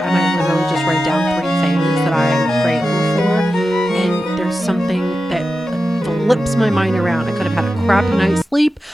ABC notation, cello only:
X:1
M:3/4
L:1/8
Q:1/4=86
K:B
V:1 name="Cello" clef=bass
F, D, C, F, ^E, D, | C, B,, D, ^E, F, G, | F, ^E, F, D, =F, D, | C, G,, A,, G,, F,, ^E,, |]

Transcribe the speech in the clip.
I might literally just write down three things that I'm grateful for, and there's something that flips my mind around. I could have had a crappy night's sleep.